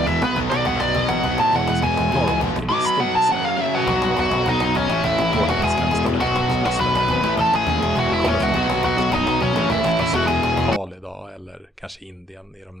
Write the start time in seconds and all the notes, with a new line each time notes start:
Already playing: B3
0.07 E1 E2 B2 E3 G#3 B3 E4 E5, cajon bass
0.22 B1 B4, cajon slap
0.36 B1 B2 D#3 F#3 B3 D#4, cajon bass
0.50 B1 D5, cajon slap
0.65 B1 B2 D#3 F#3 B3 D#4 F#5, cajon bass
0.80 B1 D5, cajon slap
0.94 B1 B2 D#3 F#3 B3 D#4, cajon bass
1.09 A1 F#5, cajon slap
1.23 B1 B2 D#3 F#3 B3 D#4, cajon bass
1.38 A2 A5, cajon slap
1.52 E1 E2 B2 E3 G#3 B3 E4 F#5, cajon bass
1.67 E1, cajon slap
1.82 E1 E2 B2 E3 G#3 B3 E4 G#5, cajon bass
1.97 E1, cajon slap
2.11 E1 E2 B2 E3 G#3 B3 E4, cajon bass
2.28 C#2, cajon slap
2.40 A#1 E2 B2 E3 G#3 B3 E4, cajon bass
2.55 B1, cajon slap
2.69 B2 F#3 B3 D#4 D6
2.86 B5
2.99 B2 F#3 B3 D#4 F#5
3.16 A5
3.28 F#2 C#3 F#3 A#3 C#4 F#5
3.45 F5
3.57 F#2 C#3 F#3 A#3 C#4 E5
3.75 F#4 B4 F#5
3.86 B1 B2 F#3 B3 D#4, cajon bass
4.02 B1, cajon slap
4.17 B1 F#4 F#5, cajon bass
4.30 B1 B2 F#3 B3 D#4, cajon slap
4.46 B1 D#4 D#5, cajon bass
4.60 B1, cajon slap
4.75 B1 C#4 C#5, cajon bass
4.87 A1 A2 E3 A3 C#4 E4, cajon slap
5.03 A1 E4 E5, cajon bass
5.18 A1, cajon slap
5.32 D#2 A2 E3 A3 C#4 E4, cajon bass
5.47 E1 E2 B2 E3 G#3 B3 E4 F#4 F#5, cajon slap
5.62 E1 G#4 G#5, cajon bass
5.78 E1, cajon slap
5.90 E1 E3 G#3 B3 E4, cajon bass
6.06 E1, cajon slap
6.19 B1 B2 D#3 F#3 B3 F#4 F#5, cajon bass
6.36 B1, cajon slap
6.50 B1, cajon bass
6.62 B1 B2 D#3 F#3 B3 F#4, cajon slap
6.67 F#5
6.79 B1 B4 B5, cajon bass
6.93 B1, cajon slap
7.08 G#1, cajon bass
7.21 A1 A2 E3 A3 C#4 E4, cajon slap
7.37 A1 A4 A5, cajon bass
7.53 A1 G#4 G#5, cajon slap
7.65 D#2 A2 E3 A3 C#4 E4, cajon bass
7.79 E1 E2 B2 E3 G#3 B3 E4, cajon slap
7.96 E1 F#4 F#5, cajon bass, cajon slap
8.10 E1 E4 E5
8.23 E1 E3 G#3 B3 E4, cajon bass, cajon slap
8.28 C#4 C#5
8.40 C#2 F#4 F#5, cajon slap
8.53 B1 B2 D#3 F#3 B3 D#4, cajon bass
8.69 B1, cajon slap
8.83 B1 F#4 F#5, cajon bass
8.97 B1 B2 D#3 F#3 B3 D#4, cajon slap
9.12 B1 D#4 D#5, cajon bass
9.26 B1, cajon slap
9.41 B1 C#4 C#5, cajon bass
9.54 A1 A2 E3 A3 C#4, cajon slap
9.58 E4
9.70 A1 E4 E5, cajon bass
9.84 A1, cajon slap
9.97 A1 A2 E3 A3 C#4 E4 E5, cajon bass
10.01 E4
10.12 E1 E2 B2 E3 G#3 B3 F#4 F#5, cajon slap
10.16 E4
10.26 E1 G#4 G#5, cajon bass
10.41 E1, cajon slap
10.56 E1 E3 G#3 B3 E4, cajon bass
10.72 A#1 F#4 F#5, cajon slap